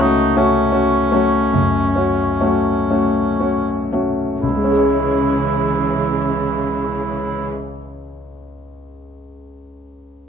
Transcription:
0, 0, Header, 1, 5, 480
1, 0, Start_track
1, 0, Key_signature, 4, "minor"
1, 0, Tempo, 742574
1, 481, Tempo, 805369
1, 961, Tempo, 874636
1, 1441, Tempo, 1000000
1, 2400, Time_signature, 12, 3, 24, 8
1, 2401, Tempo, 909091
1, 4321, Tempo, 925926
1, 5472, End_track
2, 0, Start_track
2, 0, Title_t, "Cor anglais"
2, 0, Program_c, 0, 69
2, 7, Note_on_c, 0, 63, 57
2, 240, Note_on_c, 0, 61, 53
2, 250, Note_off_c, 0, 63, 0
2, 2162, Note_off_c, 0, 61, 0
2, 2393, Note_on_c, 0, 64, 36
2, 4008, Note_off_c, 0, 64, 0
2, 5472, End_track
3, 0, Start_track
3, 0, Title_t, "Grand piano"
3, 0, Program_c, 1, 0
3, 0, Control_c, 1, 64, 127
3, 0, Note_on_c, 1, 37, 52
3, 0, Note_on_c, 1, 57, 39
3, 0, Note_on_c, 1, 61, 36
3, 0, Note_on_c, 1, 66, 39
3, 4, Note_off_c, 1, 66, 0
3, 4, Note_on_c, 1, 66, 39
3, 212, Note_off_c, 1, 57, 0
3, 213, Note_off_c, 1, 61, 0
3, 217, Note_off_c, 1, 66, 0
3, 236, Note_on_c, 1, 66, 42
3, 237, Note_on_c, 1, 57, 41
3, 238, Note_on_c, 1, 61, 40
3, 455, Note_off_c, 1, 66, 0
3, 456, Note_off_c, 1, 57, 0
3, 456, Note_off_c, 1, 61, 0
3, 466, Note_on_c, 1, 61, 37
3, 475, Note_on_c, 1, 66, 39
3, 683, Note_off_c, 1, 61, 0
3, 688, Note_off_c, 1, 66, 0
3, 703, Note_on_c, 1, 61, 34
3, 705, Note_on_c, 1, 57, 35
3, 708, Note_on_c, 1, 66, 38
3, 931, Note_off_c, 1, 61, 0
3, 932, Note_off_c, 1, 57, 0
3, 934, Note_off_c, 1, 66, 0
3, 950, Note_on_c, 1, 42, 38
3, 1184, Note_off_c, 1, 42, 0
3, 1184, Note_on_c, 1, 61, 34
3, 1190, Note_on_c, 1, 66, 37
3, 1413, Note_off_c, 1, 61, 0
3, 1416, Note_off_c, 1, 66, 0
3, 1431, Note_on_c, 1, 57, 32
3, 1433, Note_on_c, 1, 61, 33
3, 1438, Note_on_c, 1, 66, 35
3, 1646, Note_off_c, 1, 57, 0
3, 1647, Note_off_c, 1, 61, 0
3, 1649, Note_off_c, 1, 66, 0
3, 1672, Note_on_c, 1, 57, 31
3, 1672, Note_on_c, 1, 61, 30
3, 1675, Note_on_c, 1, 66, 34
3, 1892, Note_off_c, 1, 57, 0
3, 1892, Note_off_c, 1, 61, 0
3, 1893, Note_off_c, 1, 66, 0
3, 1909, Note_on_c, 1, 66, 29
3, 1912, Note_on_c, 1, 61, 28
3, 2142, Note_off_c, 1, 66, 0
3, 2143, Note_off_c, 1, 61, 0
3, 2161, Note_on_c, 1, 57, 24
3, 2162, Note_on_c, 1, 66, 26
3, 2163, Note_on_c, 1, 61, 25
3, 2381, Note_off_c, 1, 57, 0
3, 2382, Note_off_c, 1, 61, 0
3, 2382, Note_off_c, 1, 66, 0
3, 2404, Note_off_c, 1, 37, 0
3, 2404, Note_on_c, 1, 37, 26
3, 2415, Control_c, 1, 64, 0
3, 2443, Note_on_c, 1, 49, 24
3, 2478, Note_on_c, 1, 56, 26
3, 2517, Note_on_c, 1, 61, 28
3, 2547, Control_c, 1, 64, 127
3, 2555, Note_on_c, 1, 68, 25
3, 2589, Note_on_c, 1, 73, 27
3, 4019, Note_off_c, 1, 37, 0
3, 4058, Note_off_c, 1, 49, 0
3, 4093, Note_off_c, 1, 56, 0
3, 4132, Note_off_c, 1, 61, 0
3, 4170, Note_off_c, 1, 68, 0
3, 4204, Note_off_c, 1, 73, 0
3, 5472, End_track
4, 0, Start_track
4, 0, Title_t, "Viola section"
4, 0, Program_c, 2, 48
4, 4, Note_on_c, 2, 57, 45
4, 5, Note_on_c, 2, 54, 45
4, 180, Note_off_c, 2, 54, 0
4, 180, Note_off_c, 2, 57, 0
4, 713, Note_on_c, 2, 57, 42
4, 714, Note_on_c, 2, 54, 41
4, 896, Note_off_c, 2, 57, 0
4, 897, Note_off_c, 2, 54, 0
4, 1445, Note_on_c, 2, 54, 40
4, 1446, Note_on_c, 2, 57, 39
4, 1612, Note_off_c, 2, 54, 0
4, 1613, Note_off_c, 2, 57, 0
4, 2158, Note_on_c, 2, 54, 31
4, 2161, Note_on_c, 2, 57, 29
4, 2340, Note_off_c, 2, 54, 0
4, 2342, Note_off_c, 2, 57, 0
4, 2391, Note_on_c, 2, 56, 30
4, 2393, Note_on_c, 2, 52, 30
4, 4005, Note_off_c, 2, 56, 0
4, 4007, Note_off_c, 2, 52, 0
4, 5472, End_track
5, 0, Start_track
5, 0, Title_t, "Cello section"
5, 0, Program_c, 3, 48
5, 0, Note_on_c, 3, 49, 56
5, 104, Note_off_c, 3, 49, 0
5, 956, Note_on_c, 3, 49, 49
5, 1544, Note_off_c, 3, 49, 0
5, 2395, Note_on_c, 3, 49, 34
5, 4010, Note_off_c, 3, 49, 0
5, 5472, End_track
0, 0, End_of_file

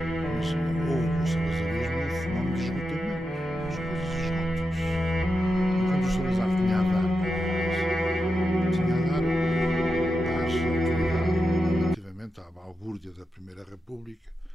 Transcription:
0, 0, Header, 1, 5, 480
1, 0, Start_track
1, 0, Tempo, 1000000
1, 593, Time_signature, 4, 2, 24, 8
1, 5736, End_track
2, 0, Start_track
2, 0, Title_t, "Synth texture"
2, 0, Program_c, 0, 99
2, 2516, Note_on_c, 0, 66, 82
2, 5736, Note_off_c, 0, 66, 0
2, 5736, End_track
3, 0, Start_track
3, 0, Title_t, "Church bells"
3, 0, Program_c, 1, 14
3, 0, Note_on_c, 1, 66, 61
3, 1072, Note_off_c, 1, 66, 0
3, 4675, Note_on_c, 1, 57, 61
3, 5736, Note_off_c, 1, 57, 0
3, 5736, End_track
4, 0, Start_track
4, 0, Title_t, "Cello"
4, 0, Program_c, 2, 42
4, 0, Note_on_c, 2, 52, 90
4, 113, Note_on_c, 2, 50, 77
4, 120, Note_off_c, 2, 52, 0
4, 353, Note_off_c, 2, 50, 0
4, 361, Note_on_c, 2, 50, 73
4, 601, Note_on_c, 2, 52, 85
4, 608, Note_off_c, 2, 50, 0
4, 1086, Note_on_c, 2, 54, 83
4, 1093, Note_off_c, 2, 52, 0
4, 1322, Note_on_c, 2, 52, 80
4, 1329, Note_off_c, 2, 54, 0
4, 1557, Note_off_c, 2, 52, 0
4, 1560, Note_on_c, 2, 50, 85
4, 1800, Note_on_c, 2, 52, 81
4, 1807, Note_off_c, 2, 50, 0
4, 2268, Note_off_c, 2, 52, 0
4, 2271, Note_on_c, 2, 52, 86
4, 2509, Note_on_c, 2, 54, 104
4, 2516, Note_off_c, 2, 52, 0
4, 2987, Note_off_c, 2, 54, 0
4, 2990, Note_on_c, 2, 54, 97
4, 3465, Note_on_c, 2, 52, 98
4, 3472, Note_off_c, 2, 54, 0
4, 3944, Note_on_c, 2, 54, 91
4, 3951, Note_off_c, 2, 52, 0
4, 4308, Note_off_c, 2, 54, 0
4, 4425, Note_on_c, 2, 52, 98
4, 4890, Note_off_c, 2, 52, 0
4, 4908, Note_on_c, 2, 52, 82
4, 5384, Note_on_c, 2, 54, 99
4, 5392, Note_off_c, 2, 52, 0
4, 5736, Note_off_c, 2, 54, 0
4, 5736, End_track
5, 0, Start_track
5, 0, Title_t, "Synth drone"
5, 0, Program_c, 3, 95
5, 0, Note_on_c, 3, 40, 65
5, 0, Note_on_c, 3, 52, 68
5, 2512, Note_off_c, 3, 52, 0
5, 2516, Note_off_c, 3, 40, 0
5, 2518, Note_on_c, 3, 52, 73
5, 2522, Note_on_c, 3, 40, 71
5, 5736, Note_off_c, 3, 40, 0
5, 5736, Note_off_c, 3, 52, 0
5, 5736, End_track
0, 0, End_of_file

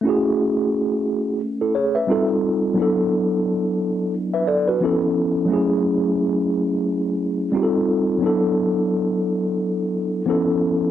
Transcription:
0, 0, Header, 1, 2, 480
1, 0, Start_track
1, 0, Key_signature, 3, "minor"
1, 0, Tempo, 681818
1, 31, Time_signature, 4, 2, 24, 8
1, 7677, End_track
2, 0, Start_track
2, 0, Title_t, "Tine electric piano"
2, 0, Program_c, 0, 4
2, 8, Note_on_c, 0, 57, 63
2, 22, Note_on_c, 0, 61, 53
2, 36, Note_on_c, 0, 64, 54
2, 48, Note_on_c, 0, 66, 61
2, 62, Note_on_c, 0, 68, 72
2, 974, Note_off_c, 0, 64, 0
2, 980, Note_off_c, 0, 66, 0
2, 988, Note_off_c, 0, 68, 0
2, 1136, Note_on_c, 0, 69, 54
2, 1138, Note_on_c, 0, 64, 47
2, 1227, Note_off_c, 0, 69, 0
2, 1228, Note_off_c, 0, 64, 0
2, 1231, Note_on_c, 0, 73, 54
2, 1239, Note_on_c, 0, 68, 50
2, 1367, Note_off_c, 0, 73, 0
2, 1371, Note_off_c, 0, 68, 0
2, 1372, Note_on_c, 0, 76, 57
2, 1376, Note_on_c, 0, 71, 46
2, 1431, Note_off_c, 0, 57, 0
2, 1439, Note_off_c, 0, 61, 0
2, 1458, Note_on_c, 0, 55, 65
2, 1465, Note_on_c, 0, 60, 58
2, 1475, Note_on_c, 0, 63, 63
2, 1479, Note_on_c, 0, 65, 60
2, 1488, Note_on_c, 0, 69, 73
2, 1601, Note_off_c, 0, 76, 0
2, 1603, Note_off_c, 0, 71, 0
2, 1929, Note_on_c, 0, 54, 65
2, 1942, Note_on_c, 0, 59, 59
2, 1945, Note_off_c, 0, 55, 0
2, 1948, Note_off_c, 0, 60, 0
2, 1953, Note_off_c, 0, 63, 0
2, 1955, Note_off_c, 0, 65, 0
2, 1955, Note_on_c, 0, 62, 61
2, 1960, Note_off_c, 0, 69, 0
2, 1969, Note_on_c, 0, 64, 57
2, 1984, Note_on_c, 0, 69, 75
2, 2909, Note_off_c, 0, 69, 0
2, 3053, Note_on_c, 0, 76, 57
2, 3057, Note_on_c, 0, 71, 50
2, 3145, Note_off_c, 0, 76, 0
2, 3148, Note_off_c, 0, 71, 0
2, 3149, Note_on_c, 0, 74, 60
2, 3151, Note_on_c, 0, 69, 50
2, 3286, Note_off_c, 0, 74, 0
2, 3287, Note_off_c, 0, 69, 0
2, 3292, Note_on_c, 0, 71, 58
2, 3301, Note_on_c, 0, 66, 47
2, 3352, Note_off_c, 0, 54, 0
2, 3358, Note_off_c, 0, 59, 0
2, 3365, Note_off_c, 0, 62, 0
2, 3372, Note_off_c, 0, 64, 0
2, 3383, Note_on_c, 0, 53, 64
2, 3391, Note_on_c, 0, 59, 60
2, 3398, Note_on_c, 0, 61, 60
2, 3404, Note_on_c, 0, 64, 62
2, 3412, Note_on_c, 0, 69, 72
2, 3521, Note_off_c, 0, 71, 0
2, 3526, Note_off_c, 0, 66, 0
2, 3840, Note_on_c, 0, 54, 69
2, 3857, Note_on_c, 0, 57, 58
2, 3862, Note_off_c, 0, 61, 0
2, 3867, Note_off_c, 0, 53, 0
2, 3870, Note_on_c, 0, 61, 62
2, 3871, Note_off_c, 0, 59, 0
2, 3878, Note_off_c, 0, 64, 0
2, 3881, Note_off_c, 0, 69, 0
2, 3885, Note_on_c, 0, 64, 60
2, 3896, Note_on_c, 0, 68, 75
2, 5267, Note_off_c, 0, 54, 0
2, 5276, Note_off_c, 0, 57, 0
2, 5282, Note_off_c, 0, 61, 0
2, 5290, Note_off_c, 0, 64, 0
2, 5293, Note_on_c, 0, 55, 66
2, 5295, Note_off_c, 0, 68, 0
2, 5302, Note_on_c, 0, 60, 64
2, 5311, Note_on_c, 0, 63, 63
2, 5315, Note_on_c, 0, 65, 62
2, 5324, Note_on_c, 0, 67, 56
2, 5370, Note_on_c, 0, 69, 74
2, 5372, Note_off_c, 0, 67, 0
2, 5762, Note_on_c, 0, 54, 73
2, 5778, Note_on_c, 0, 59, 60
2, 5782, Note_off_c, 0, 55, 0
2, 5786, Note_off_c, 0, 60, 0
2, 5790, Note_on_c, 0, 62, 60
2, 5791, Note_off_c, 0, 63, 0
2, 5793, Note_off_c, 0, 65, 0
2, 5802, Note_on_c, 0, 64, 61
2, 5807, Note_off_c, 0, 69, 0
2, 5815, Note_on_c, 0, 69, 76
2, 7188, Note_off_c, 0, 54, 0
2, 7196, Note_off_c, 0, 59, 0
2, 7202, Note_off_c, 0, 62, 0
2, 7208, Note_off_c, 0, 64, 0
2, 7215, Note_off_c, 0, 69, 0
2, 7221, Note_on_c, 0, 53, 70
2, 7225, Note_on_c, 0, 59, 64
2, 7235, Note_on_c, 0, 61, 65
2, 7237, Note_on_c, 0, 64, 65
2, 7249, Note_on_c, 0, 69, 79
2, 7677, Note_off_c, 0, 53, 0
2, 7677, Note_off_c, 0, 59, 0
2, 7677, Note_off_c, 0, 61, 0
2, 7677, Note_off_c, 0, 64, 0
2, 7677, Note_off_c, 0, 69, 0
2, 7677, End_track
0, 0, End_of_file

